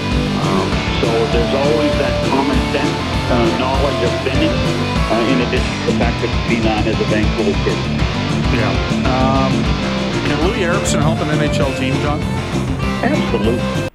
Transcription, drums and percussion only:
0.11 kick, open hi-hat
0.42 snare, open hi-hat
0.57 snare
0.72 kick, crash
0.88 kick
0.95 kick
1.03 snare, open hi-hat
1.33 kick, open hi-hat
1.63 snare, open hi-hat
1.93 kick, open hi-hat
2.08 kick
2.16 kick
2.23 snare, open hi-hat
2.53 kick, open hi-hat
2.84 snare, open hi-hat
3.14 kick, open hi-hat
3.29 kick
3.37 kick
3.44 snare, open hi-hat
3.74 kick, open hi-hat
4.05 snare, open hi-hat
4.35 kick, open hi-hat
4.50 kick
4.58 kick
4.65 snare, open hi-hat
4.96 kick, open hi-hat
5.27 snare
5.41 floor tom
5.57 kick, crash
5.73 crash
5.88 snare, crash
6.02 kick, crash
6.19 crash
6.33 kick, crash
6.48 snare, crash
6.63 kick, crash
6.78 kick, crash
6.93 kick, crash
7.08 snare, crash
7.23 kick, crash
7.38 crash
7.54 kick, crash
7.69 snare, crash
7.84 crash
7.99 kick, crash
8.14 crash
8.29 snare, crash
8.44 kick, crash
8.59 crash
8.75 kick, crash
8.90 snare, crash
9.05 kick, crash
9.20 kick, crash
9.35 kick, crash
9.51 snare, crash
9.66 kick, crash
9.81 snare
9.97 snare
10.12 snare
10.27 snare
10.41 kick, open hi-hat
10.71 snare, open hi-hat
10.87 kick
11.02 kick, open hi-hat
11.32 snare, open hi-hat
11.47 kick
11.62 kick, open hi-hat
11.92 snare, open hi-hat
12.07 kick
12.22 kick, open hi-hat
12.52 snare, open hi-hat
12.68 kick
12.82 kick, open hi-hat
13.14 snare, open hi-hat
13.29 kick
13.44 kick, open hi-hat
13.75 snare, open hi-hat

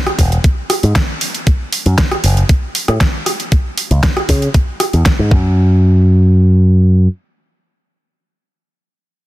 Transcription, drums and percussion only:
0.07 cross-stick, closed hi-hat
0.19 kick, open hi-hat
0.32 closed hi-hat
0.44 kick, closed hi-hat
0.70 cross-stick, open hi-hat
0.83 closed hi-hat
0.95 kick, snare, closed hi-hat
1.21 open hi-hat
1.35 closed hi-hat
1.47 kick, closed hi-hat
1.72 open hi-hat
1.86 closed hi-hat
1.98 kick, snare, closed hi-hat
2.11 cross-stick, closed hi-hat
2.24 open hi-hat
2.37 closed hi-hat
2.49 kick, closed hi-hat
2.75 open hi-hat
2.88 cross-stick, closed hi-hat
3.01 kick, snare, closed hi-hat
3.26 cross-stick, open hi-hat
3.40 closed hi-hat
3.52 kick, closed hi-hat
3.77 open hi-hat
3.91 closed hi-hat
4.03 kick, snare, closed hi-hat
4.17 cross-stick, closed hi-hat
4.29 kick, open hi-hat
4.42 closed hi-hat
4.54 kick, closed hi-hat
4.80 cross-stick, open hi-hat
4.93 closed hi-hat
5.06 kick, snare, closed hi-hat
5.31 kick

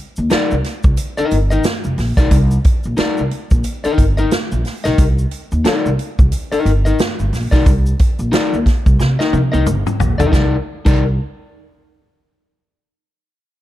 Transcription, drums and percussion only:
0.16 shaker
0.30 snare, closed hi-hat, shaker
0.51 shaker
0.64 snare, closed hi-hat
0.83 kick, shaker
0.97 closed hi-hat, shaker
1.18 shaker
1.31 closed hi-hat, shaker
1.51 shaker
1.64 snare, closed hi-hat, shaker
1.84 shaker
1.98 snare, open hi-hat, shaker
2.17 kick, snare, closed hi-hat, shaker
2.31 kick, closed hi-hat, shaker
2.51 shaker
2.64 kick, closed hi-hat
2.84 shaker
2.97 snare, closed hi-hat, shaker
3.17 shaker
3.31 closed hi-hat
3.51 kick, shaker
3.64 closed hi-hat, shaker
3.84 closed hi-hat, shaker
3.98 kick, closed hi-hat, shaker
4.18 shaker
4.31 snare, closed hi-hat, shaker
4.52 shaker
4.65 snare, open hi-hat, shaker
4.85 snare, closed hi-hat, shaker
4.98 kick, closed hi-hat, shaker
5.18 shaker
5.31 closed hi-hat
5.52 shaker
5.65 snare, closed hi-hat, shaker
5.86 shaker
5.99 closed hi-hat
6.19 kick, shaker
6.32 closed hi-hat, shaker
6.52 closed hi-hat, shaker
6.66 closed hi-hat, shaker
6.86 shaker
6.99 snare, closed hi-hat, shaker
7.19 shaker
7.33 snare, open hi-hat, shaker
7.52 kick, snare, shaker
7.66 kick, closed hi-hat, shaker
7.86 shaker
7.99 kick, closed hi-hat
8.19 shaker
8.33 snare, closed hi-hat, shaker
8.53 shaker
8.66 kick, snare, closed hi-hat
8.86 kick, shaker
9.00 snare, shaker
9.20 snare, shaker
9.33 high tom, shaker
9.53 high tom, shaker
9.66 mid tom, shaker
9.87 mid tom, shaker
10.00 floor tom, shaker
10.20 floor tom, shaker
10.33 kick, snare, shaker
10.86 kick, crash, shaker

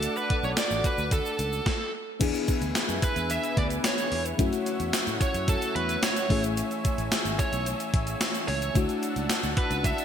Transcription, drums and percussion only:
0.03 closed hi-hat, shaker
0.16 shaker
0.30 kick, closed hi-hat
0.43 shaker
0.57 snare, closed hi-hat, shaker
0.71 shaker
0.84 kick, closed hi-hat, shaker
0.98 shaker
1.11 kick, closed hi-hat, shaker
1.26 shaker
1.39 closed hi-hat, shaker
1.53 shaker
1.66 kick, snare
2.21 kick, closed hi-hat, crash, shaker
2.34 closed hi-hat, shaker
2.48 kick, closed hi-hat, shaker
2.62 closed hi-hat, shaker
2.75 snare, closed hi-hat, tambourine, shaker
2.89 closed hi-hat, shaker
3.02 kick, closed hi-hat, shaker
3.16 closed hi-hat, shaker
3.30 closed hi-hat, shaker
3.44 closed hi-hat, shaker
3.57 kick, closed hi-hat
3.70 closed hi-hat, shaker
3.84 snare, closed hi-hat, tambourine, shaker
3.98 closed hi-hat, shaker
4.12 open hi-hat
4.25 closed hi-hat, shaker
4.39 kick, closed hi-hat, shaker
4.53 closed hi-hat, shaker
4.66 closed hi-hat, shaker
4.80 closed hi-hat, shaker
4.93 snare, closed hi-hat, tambourine, shaker
5.07 closed hi-hat, shaker
5.21 kick, closed hi-hat, shaker
5.34 closed hi-hat, shaker
5.48 kick, closed hi-hat, shaker
5.62 closed hi-hat, shaker
5.76 closed hi-hat
5.89 closed hi-hat, shaker
6.03 snare, closed hi-hat, tambourine, shaker
6.16 closed hi-hat, shaker
6.30 kick, open hi-hat
6.44 closed hi-hat, shaker
6.57 closed hi-hat, shaker
6.71 closed hi-hat, shaker
6.85 kick, closed hi-hat, shaker
6.98 closed hi-hat, shaker
7.12 snare, closed hi-hat, tambourine, shaker
7.25 closed hi-hat, shaker
7.39 kick, closed hi-hat, shaker
7.53 closed hi-hat, shaker
7.66 closed hi-hat, shaker
7.80 closed hi-hat, shaker
7.94 kick, closed hi-hat
8.07 closed hi-hat, shaker
8.21 snare, closed hi-hat, tambourine, shaker
8.35 closed hi-hat, shaker
8.48 open hi-hat
8.62 closed hi-hat, shaker
8.75 kick, closed hi-hat, shaker
8.89 closed hi-hat, shaker
9.03 closed hi-hat, shaker
9.16 closed hi-hat, shaker
9.30 snare, closed hi-hat, tambourine, shaker
9.43 closed hi-hat, shaker
9.57 kick, closed hi-hat
9.71 closed hi-hat, shaker
9.84 kick, closed hi-hat, shaker
9.98 closed hi-hat, shaker

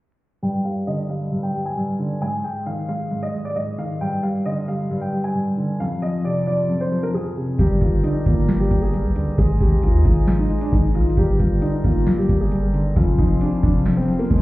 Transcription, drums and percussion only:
7.59 kick, closed hi-hat
7.81 kick, closed hi-hat
8.04 closed hi-hat
8.26 kick, closed hi-hat
8.49 snare, closed hi-hat
8.56 closed hi-hat
8.64 closed hi-hat
8.71 kick, closed hi-hat
8.94 closed hi-hat
9.16 closed hi-hat
9.38 kick, closed hi-hat
9.61 kick, closed hi-hat
9.72 kick
9.83 closed hi-hat
10.05 kick, closed hi-hat
10.27 snare, closed hi-hat
10.50 closed hi-hat
10.61 closed hi-hat
10.72 kick, closed hi-hat
10.95 closed hi-hat
11.02 closed hi-hat
11.10 closed hi-hat
11.17 kick, closed hi-hat
11.40 kick, closed hi-hat
11.62 closed hi-hat
11.84 kick, closed hi-hat
12.07 snare, closed hi-hat
12.14 closed hi-hat
12.22 closed hi-hat
12.29 kick, closed hi-hat
12.52 closed hi-hat
12.74 closed hi-hat
12.96 kick, closed hi-hat
13.19 kick, closed hi-hat
13.41 closed hi-hat
13.63 kick, closed hi-hat
13.86 snare, closed hi-hat
13.91 closed hi-hat
13.97 closed hi-hat
14.03 closed hi-hat
14.08 closed hi-hat
14.14 closed hi-hat
14.19 closed hi-hat
14.25 closed hi-hat
14.30 kick, closed hi-hat
14.38 closed hi-hat

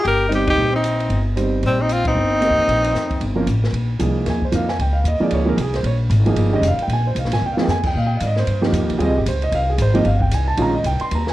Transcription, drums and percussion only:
0.05 ride
0.32 hi-hat pedal, ride
0.47 kick, ride
0.84 hi-hat pedal, ride
1.00 ride
1.10 ride
1.37 hi-hat pedal, ride
1.63 ride
1.89 hi-hat pedal, ride
2.05 kick, ride
2.42 hi-hat pedal, ride
2.69 ride
2.84 ride
2.95 snare, hi-hat pedal
3.11 kick, ride
3.21 ride
3.47 hi-hat pedal, ride
3.64 snare
3.74 ride
4.00 hi-hat pedal, ride
4.26 snare, ride
4.42 kick
4.52 hi-hat pedal, ride
4.68 snare
4.79 ride
5.05 hi-hat pedal, ride
5.31 ride
5.58 hi-hat pedal, ride
5.74 snare, ride
5.84 ride
6.10 hi-hat pedal, ride
6.26 ride
6.36 ride
6.63 hi-hat pedal, ride
6.79 ride
6.90 ride
7.16 hi-hat pedal, ride
7.25 snare
7.32 snare, ride
7.58 snare
7.68 snare, hi-hat pedal
7.83 kick, crash
8.20 hi-hat pedal, ride
8.36 snare
8.47 ride
8.63 snare
8.73 hi-hat pedal, ride
8.90 ride
9.00 ride
9.26 hi-hat pedal, ride
9.42 ride
9.52 ride
9.78 hi-hat pedal, ride
9.95 ride
10.05 ride
10.21 kick
10.31 hi-hat pedal, ride
10.57 ride
10.84 hi-hat pedal, ride
11.00 ride
11.11 ride
11.27 snare

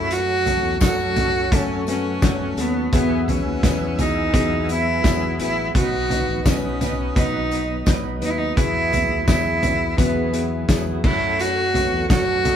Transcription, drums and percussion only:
0.11 closed hi-hat, tambourine
0.46 closed hi-hat, floor tom, tambourine
0.81 kick, snare, closed hi-hat, tambourine
1.16 closed hi-hat, floor tom, tambourine
1.52 kick, closed hi-hat, tambourine
1.87 closed hi-hat, tambourine
2.22 kick, snare, closed hi-hat, tambourine
2.57 closed hi-hat, tambourine
2.93 kick, closed hi-hat
3.28 closed hi-hat, floor tom, tambourine
3.63 kick, snare, closed hi-hat, tambourine
3.99 closed hi-hat, floor tom, tambourine
4.34 kick, closed hi-hat, tambourine
4.69 closed hi-hat, tambourine
5.04 kick, snare, closed hi-hat, tambourine
5.39 closed hi-hat, tambourine
5.75 kick, closed hi-hat, tambourine
6.10 closed hi-hat, floor tom, tambourine
6.46 kick, snare, closed hi-hat, tambourine
6.81 closed hi-hat, floor tom, tambourine
7.16 kick, closed hi-hat, tambourine
7.51 closed hi-hat, tambourine
7.86 kick, snare, closed hi-hat, tambourine
8.22 closed hi-hat, tambourine
8.57 kick, closed hi-hat, tambourine
8.93 closed hi-hat, floor tom, tambourine
9.28 kick, snare, closed hi-hat, tambourine
9.63 closed hi-hat, floor tom, tambourine
9.98 kick, closed hi-hat, tambourine
10.33 closed hi-hat, tambourine
10.69 kick, snare, closed hi-hat, tambourine
11.04 kick, tambourine, crash
11.39 closed hi-hat, tambourine
11.74 closed hi-hat, floor tom, tambourine
12.10 kick, snare, closed hi-hat, tambourine
12.45 closed hi-hat, floor tom, tambourine

